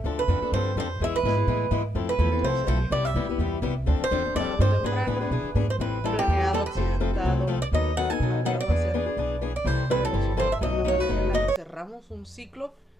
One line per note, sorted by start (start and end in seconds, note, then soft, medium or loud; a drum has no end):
0.04 0.27 D2 medium
0.04 0.22 D3 medium
0.04 0.22 F3 medium
0.04 0.22 C4 medium
0.04 0.22 D4 medium
0.04 0.22 A4 medium
0.19 0.50 B4 medium
0.28 0.40 F2 medium
0.28 0.38 D3 medium
0.28 0.38 F3 medium
0.28 0.38 C4 medium
0.28 0.38 D4 medium
0.28 0.38 A4 medium
0.41 0.53 C4 soft
0.41 0.52 D4 medium
0.41 0.52 A4 medium
0.41 muted upright bass stroke soft
0.52 0.75 G2 medium
0.52 0.70 D3 medium
0.52 0.71 F3 medium
0.52 0.71 C4 medium
0.52 0.71 D4 medium
0.52 0.71 A4 medium
0.52 0.75 C5 medium
0.75 0.99 F2 medium
0.75 0.86 D3 medium
0.75 0.86 F3 medium
0.75 0.86 C4 medium
0.75 0.87 D4 medium
0.75 0.87 A4 medium
0.80 1.02 C5 medium
1.00 1.23 E2 medium
1.00 1.18 E3 medium
1.00 1.18 G#3 medium
1.00 1.18 B3 medium
1.00 1.18 E4 medium
1.00 1.18 G#4 medium
1.00 1.15 E5 medium
1.16 1.82 B4 medium
1.23 1.47 G#2 medium
1.23 1.34 E3 medium
1.23 1.34 G#3 medium
1.23 1.34 B3 medium
1.23 1.34 E4 medium
1.23 1.35 G#4 loud
1.37 1.47 B3 soft
1.37 1.47 E4 medium
1.37 1.47 G#4 medium
1.47 1.70 A2 medium
1.47 1.65 E3 medium
1.47 1.65 G#3 medium
1.47 1.65 B3 medium
1.47 1.65 E4 medium
1.47 1.66 G#4 medium
1.71 1.94 G#2 medium
1.71 1.81 E3 medium
1.71 1.81 G#3 medium
1.71 1.81 B3 medium
1.71 1.81 E4 medium
1.71 1.81 G#4 loud
1.95 2.18 F2 medium
1.95 2.13 F3 medium
1.95 2.13 A3 medium
1.95 2.13 C4 medium
1.95 2.13 E4 medium
1.95 2.13 A4 medium
2.09 2.45 B4 medium
2.19 2.41 E2 medium
2.19 2.29 F3 medium
2.19 2.29 A3 medium
2.19 2.29 C4 medium
2.19 2.29 E4 medium
2.19 2.29 A4 medium
2.32 2.43 C4 soft
2.32 2.43 E4 medium
2.32 2.43 A4 medium
2.42 2.66 C2 medium
2.42 2.61 F3 medium
2.42 2.61 A3 medium
2.42 2.62 C4 medium
2.42 2.62 E4 medium
2.42 2.61 A4 medium
2.42 2.67 C5 medium
2.67 2.90 B1 medium
2.67 2.77 F3 loud
2.67 2.77 A3 medium
2.67 2.77 C4 medium
2.67 2.77 E4 medium
2.67 2.77 A4 loud
2.67 2.92 C5 medium
2.90 3.14 C2 medium
2.90 3.09 C3 medium
2.90 3.09 G3 medium
2.90 3.09 B3 medium
2.90 3.09 E4 medium
2.90 3.09 G4 medium
2.90 3.05 D5 medium
3.05 3.77 E5 medium
3.15 3.27 D2 medium
3.15 3.25 C3 medium
3.15 3.25 G3 medium
3.15 3.26 B3 medium
3.15 3.25 E4 medium
3.15 3.26 G4 medium
3.28 3.39 B3 medium
3.28 3.39 E4 medium
3.28 3.39 G4 medium
3.28 muted upright bass stroke soft
3.38 3.61 E2 medium
3.38 3.57 C3 medium
3.38 3.57 G3 medium
3.38 3.57 B3 medium
3.38 3.57 E4 medium
3.38 3.58 G4 medium
3.62 3.86 C2 medium
3.62 3.72 C3 medium
3.62 3.73 G3 loud
3.62 3.73 B3 medium
3.62 3.73 E4 medium
3.62 3.73 G4 medium
3.86 3.99 D2 medium
3.86 4.04 D3 medium
3.86 4.05 F3 medium
3.86 4.05 C4 medium
3.86 4.05 D4 medium
3.86 4.05 A4 medium
4.00 4.35 C5 medium
4.00 muted upright bass stroke soft
4.11 4.35 E2 medium
4.11 4.21 D3 medium
4.11 4.21 F3 medium
4.11 4.21 C4 medium
4.11 4.21 D4 medium
4.11 4.22 A4 loud
4.25 4.35 C4 medium
4.25 4.35 D4 medium
4.25 4.35 A4 medium
4.35 4.48 F2 medium
4.35 4.53 D3 medium
4.35 4.53 F3 medium
4.35 4.53 C4 medium
4.35 4.53 D4 medium
4.35 4.54 A4 medium
4.35 4.60 D5 loud
4.49 muted upright bass stroke soft
4.59 4.82 G2 medium
4.59 4.70 D3 medium
4.59 4.70 F3 medium
4.59 4.70 C4 loud
4.59 4.70 D4 medium
4.59 4.70 A4 medium
4.59 4.83 C5 medium
4.83 5.06 G#2 medium
4.83 5.01 E3 medium
4.83 5.01 B3 medium
4.83 5.01 D4 medium
4.83 5.02 G#4 medium
4.83 5.53 B4 medium
5.07 5.30 A2 medium
5.07 5.17 E3 medium
5.07 5.17 B3 medium
5.07 5.17 D4 loud
5.07 5.17 G#4 medium
5.21 5.30 B3 soft
5.21 5.31 D4 medium
5.21 5.31 G#4 medium
5.31 5.43 B2 medium
5.31 5.49 E3 medium
5.31 5.49 B3 medium
5.31 5.49 D4 medium
5.31 5.50 G#4 medium
5.44 muted upright bass stroke soft
5.55 5.78 G#2 medium
5.55 5.65 E3 medium
5.55 5.65 B3 medium
5.55 5.65 D4 medium
5.55 5.66 G#4 medium
5.70 5.75 C5 medium
5.79 6.17 A1 medium
5.79 5.97 E3 medium
5.79 5.97 G3 medium
5.79 5.98 C4 medium
5.79 5.98 E4 medium
5.79 5.98 A4 medium
5.79 6.05 B4 medium
6.04 6.14 E3 medium
6.04 6.14 G3 medium
6.04 6.14 C4 medium
6.04 6.14 E4 medium
6.04 6.14 A4 medium
6.04 6.18 A4 medium
6.18 6.28 C4 soft
6.18 6.28 E4 soft
6.18 6.50 G4 loud
6.18 6.28 A4 medium
6.28 6.66 E2 medium
6.28 6.46 E3 medium
6.28 6.46 G3 medium
6.28 6.46 C4 medium
6.28 6.46 E4 medium
6.28 6.47 A4 medium
6.53 6.62 E3 medium
6.53 6.62 G3 medium
6.53 6.62 C4 medium
6.53 6.63 E4 medium
6.53 6.63 A4 medium
6.53 6.59 A4 medium
6.66 7.58 C5 medium
6.75 7.14 F1 medium
6.75 6.94 F3 medium
6.75 6.94 A3 medium
6.75 6.94 C4 medium
6.75 6.94 E4 medium
6.75 6.94 A4 medium
7.00 7.10 F3 medium
7.00 7.10 A3 medium
7.00 7.10 C4 medium
7.00 7.10 E4 medium
7.00 7.10 A4 medium
7.13 7.24 C4 soft
7.13 7.24 E4 soft
7.13 7.24 A4 medium
7.24 7.62 C2 medium
7.24 7.42 F3 medium
7.24 7.42 A3 medium
7.24 7.42 C4 medium
7.24 7.43 E4 medium
7.24 7.43 A4 medium
7.47 7.58 F3 medium
7.47 7.58 A3 medium
7.47 7.58 C4 medium
7.47 7.58 E4 medium
7.47 7.58 A4 medium
7.62 7.67 D5 medium
7.72 8.10 D#2 medium
7.72 7.90 D#3 medium
7.72 7.90 F#3 medium
7.72 7.90 B3 medium
7.72 7.91 D#4 medium
7.72 7.91 A4 medium
7.72 7.97 D#5 medium
7.97 8.06 D#3 medium
7.97 8.07 F#3 medium
7.97 8.07 B3 medium
7.97 8.07 D#4 medium
7.97 8.07 A4 medium
7.97 8.10 F#5 loud
8.10 8.21 B3 soft
8.10 8.20 D#4 medium
8.10 8.20 A4 medium
8.10 8.46 G#5 loud
8.20 8.59 B2 medium
8.20 8.39 D#3 medium
8.20 8.39 F#3 medium
8.20 8.39 B3 medium
8.20 8.39 D#4 medium
8.20 8.39 A4 medium
8.45 8.55 D#3 medium
8.45 8.55 F#3 medium
8.45 8.55 B3 medium
8.45 8.55 D#4 medium
8.45 8.55 A4 medium
8.45 8.51 F#5 medium
8.60 9.51 D5 medium
8.68 9.07 E2 medium
8.68 8.87 E3 medium
8.68 8.87 B3 medium
8.68 8.87 D4 medium
8.68 8.87 G#4 medium
8.94 9.03 E3 medium
8.94 9.03 B3 medium
8.94 9.04 D4 medium
8.94 9.04 G#4 medium
9.06 9.17 B3 soft
9.06 9.17 D4 soft
9.06 9.16 G#4 medium
9.17 9.55 B1 medium
9.17 9.35 E3 medium
9.17 9.35 B3 medium
9.17 9.35 D4 medium
9.17 9.36 G#4 medium
9.41 9.51 E3 medium
9.41 9.51 B3 medium
9.41 9.51 D4 medium
9.41 9.52 G#4 medium
9.56 9.67 D5 medium
9.65 10.03 C2 medium
9.65 9.83 C3 medium
9.65 9.83 E3 medium
9.65 9.83 G3 medium
9.65 9.83 C4 medium
9.65 9.83 E4 medium
9.65 9.84 A4 medium
9.65 9.90 C5 medium
9.90 9.99 C3 medium
9.90 9.99 E3 medium
9.90 9.99 G3 medium
9.90 10.00 C4 medium
9.90 9.99 E4 medium
9.90 10.00 A4 medium
9.90 10.02 B4 medium
10.03 10.13 G3 soft
10.03 10.12 C4 medium
10.03 10.13 E4 medium
10.03 10.13 A4 medium
10.03 10.36 A4 medium
10.13 10.52 G1 medium
10.13 10.31 C3 medium
10.13 10.31 E3 medium
10.13 10.31 G3 medium
10.13 10.31 C4 medium
10.13 10.31 E4 medium
10.13 10.31 A4 medium
10.37 10.47 C3 medium
10.37 10.47 E3 medium
10.37 10.47 G3 medium
10.37 10.47 C4 medium
10.37 10.47 E4 medium
10.37 10.47 A4 medium
10.37 10.52 C5 medium
10.52 10.57 E5 medium
10.61 11.00 B1 medium
10.61 10.79 B2 medium
10.61 10.79 F#3 medium
10.61 10.79 A3 medium
10.61 10.79 D#4 medium
10.61 10.79 F#4 medium
10.61 10.86 D#5 medium
10.84 10.95 B2 medium
10.84 10.95 F#3 medium
10.84 10.95 A3 medium
10.84 10.95 D#4 medium
10.84 10.95 F#4 medium
10.84 11.00 C#5 medium
10.98 11.08 A3 soft
10.98 11.08 D#4 medium
10.98 11.09 F#4 medium
10.98 11.34 B4 loud
11.09 11.48 F#1 medium
11.09 11.27 B2 medium
11.09 11.27 F#3 medium
11.09 11.27 A3 medium
11.09 11.27 D#4 medium
11.09 11.27 F#4 medium
11.33 11.43 B2 medium
11.33 11.43 F#3 medium
11.33 11.44 A3 medium
11.33 11.44 D#4 medium
11.33 11.43 F#4 medium
11.33 11.46 D#5 medium
11.48 11.56 C#5 medium